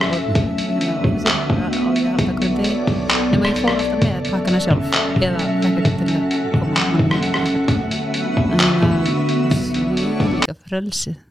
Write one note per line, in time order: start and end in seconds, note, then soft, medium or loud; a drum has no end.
0.00 0.33 F#1 loud
0.00 0.32 F#3 medium
0.00 0.32 C#4 medium
0.00 0.32 A4 medium
0.00 2.15 E5 medium
0.00 cross-stick loud
0.13 closed hi-hat medium
0.35 1.01 D2 loud
0.35 2.17 D3 medium
0.35 3.98 B3 medium
0.35 2.17 F#4 medium
0.35 kick loud
0.35 closed hi-hat medium
0.58 closed hi-hat medium
0.81 closed hi-hat medium
1.04 1.26 D2 loud
1.04 kick medium
1.27 clap loud
1.27 closed hi-hat medium
1.50 2.16 D2 loud
1.50 kick loud
1.73 closed hi-hat medium
1.96 closed hi-hat medium
2.19 2.63 B1 loud
2.19 7.64 A4 medium
2.19 4.00 C#5 medium
2.19 4.00 D5 medium
2.19 kick loud
2.19 closed hi-hat medium
2.42 closed hi-hat medium
2.64 closed hi-hat medium
2.87 3.31 B1 loud
2.87 kick loud
2.87 open hi-hat medium
3.10 clap loud
3.10 closed hi-hat medium
3.33 3.99 B1 loud
3.33 kick loud
3.45 cross-stick medium
3.56 closed hi-hat medium
3.68 cross-stick medium
3.79 closed hi-hat medium
4.02 4.68 F#1 loud
4.02 7.64 F#3 medium
4.02 7.65 A3 medium
4.02 7.65 C#4 medium
4.02 9.47 F#4 medium
4.02 7.64 E5 loud
4.02 5.83 E5 medium
4.02 kick loud
4.02 closed hi-hat medium
4.25 closed hi-hat medium
4.47 closed hi-hat medium
4.70 5.14 F#1 loud
4.70 kick medium
4.93 clap loud
4.93 closed hi-hat medium
5.16 5.82 E1 loud
5.16 kick loud
5.39 closed hi-hat medium
5.62 closed hi-hat medium
5.85 6.29 F#1 loud
5.85 7.66 F#5 medium
5.85 kick loud
5.85 closed hi-hat medium
6.08 closed hi-hat medium
6.31 closed hi-hat medium
6.54 6.98 F#1 loud
6.54 kick medium
6.77 clap loud
6.77 closed hi-hat medium
6.99 7.65 F#1 loud
6.99 kick loud
7.11 cross-stick loud
7.23 closed hi-hat medium
7.34 cross-stick medium
7.46 closed hi-hat medium
7.68 8.34 D2 loud
7.68 9.50 D3 medium
7.68 9.50 B3 medium
7.68 9.50 F#4 medium
7.68 9.50 E5 medium
7.68 kick loud
7.68 closed hi-hat medium
7.91 closed hi-hat medium
8.14 closed hi-hat medium
8.37 8.59 D2 loud
8.37 kick medium
8.60 clap loud
8.60 closed hi-hat medium
8.83 9.49 D2 loud
8.83 kick loud
9.06 closed hi-hat medium
9.29 closed hi-hat medium
9.51 9.95 B1 loud
9.51 10.46 A3 medium
9.51 10.46 B3 medium
9.51 10.46 D4 medium
9.51 10.46 A4 medium
9.51 10.46 C#5 medium
9.51 kick loud
9.51 closed hi-hat medium
9.74 closed hi-hat medium
9.97 closed hi-hat medium
10.20 10.46 B1 loud
10.20 kick medium
10.20 open hi-hat medium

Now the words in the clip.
Og, Mm. hérna, og við þurfum alveg á því að halda hverjum degi nema ég fór alltaf með pakkana sjálf eða fekk eitthvað til að Mm. koma manni minni eða eitthvað. Að hérna, og því líka frelsið.